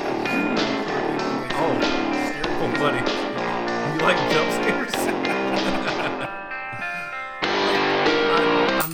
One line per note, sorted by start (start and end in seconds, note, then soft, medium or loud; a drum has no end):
0.00 0.26 D1 medium
0.00 1.50 D2 medium
0.00 0.55 D4 medium
0.25 0.75 A1 medium
0.25 1.80 F4 medium
0.25 kick medium
0.25 open hi-hat soft
0.55 1.17 A3 medium
0.55 snare medium
0.55 open hi-hat medium
0.85 1.36 D1 medium
0.85 2.43 D3 medium
0.85 open hi-hat soft
1.18 2.43 A3 medium
1.18 open hi-hat medium
1.49 2.24 D1 medium
1.49 2.10 C4 medium
1.49 kick medium
1.49 open hi-hat soft
1.80 2.73 F4 medium
1.80 snare medium
1.80 open hi-hat medium
2.11 2.43 C4 medium
2.11 open hi-hat soft
2.43 2.75 A#1 medium
2.43 3.99 A#2 medium
2.43 kick medium
2.43 open hi-hat medium
2.74 3.25 F1 medium
2.74 4.30 A#4 medium
2.74 kick medium
2.74 open hi-hat soft
3.05 3.66 D4 medium
3.05 snare medium
3.05 open hi-hat medium
3.36 3.86 A#1 medium
3.36 4.93 A#3 medium
3.36 open hi-hat soft
3.67 4.93 D4 medium
3.67 open hi-hat soft
3.99 4.74 A#1 medium
3.99 4.60 F4 medium
3.99 kick medium
3.99 open hi-hat soft
4.16 snare soft
4.30 4.93 A#4 medium
4.30 snare loud
4.30 open hi-hat medium
4.61 4.93 F4 medium
4.61 open hi-hat soft
4.93 5.27 F1 medium
4.93 6.49 F2 medium
4.93 kick loud
4.93 open hi-hat medium
5.24 5.75 C2 medium
5.24 6.80 F4 medium
5.24 kick medium
5.24 open hi-hat soft
5.55 6.18 G3 medium
5.55 snare medium
5.55 open hi-hat medium
5.86 6.11 F1 medium
5.86 7.43 F3 medium
5.86 snare soft
5.86 open hi-hat soft
6.19 7.44 G3 medium
6.51 7.11 C4 medium
6.82 7.44 F4 medium
7.13 7.44 C4 medium
7.42 8.18 G1 medium
7.42 7.73 G2 medium
7.42 8.67 G2 medium
7.42 7.73 D3 medium
7.42 7.73 G3 loud
7.42 kick loud
7.42 crash medium
7.74 8.04 G2 medium
7.74 8.04 D3 medium
7.74 8.05 G3 medium
7.74 8.69 A#3 medium
7.74 ride medium
8.05 8.35 G2 medium
8.05 8.36 D3 medium
8.05 8.36 G3 medium
8.05 8.68 G4 medium
8.05 8.68 A#4 medium
8.05 snare medium
8.05 ride medium
8.37 8.62 A#1 medium
8.37 8.66 G2 medium
8.37 8.67 D3 medium
8.37 8.67 G3 medium
8.37 8.68 D4 medium
8.37 kick medium
8.37 ride medium
8.67 8.81 C2 medium
8.67 8.81 C3 medium
8.67 8.81 G3 medium
8.67 8.81 C4 medium
8.67 8.81 C5 medium
8.67 kick medium
8.67 ride medium